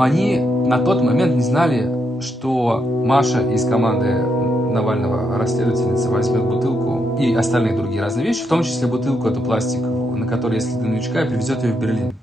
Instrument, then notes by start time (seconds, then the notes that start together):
french horn
0.05 B2 B3 D#4
2.65 B2 B3 D#4 F#4
3.88 A#4
4.75 G#4
5.18 A#3 E4 F#4
6.69 A#3 E4
8.49 B2 B3 D#4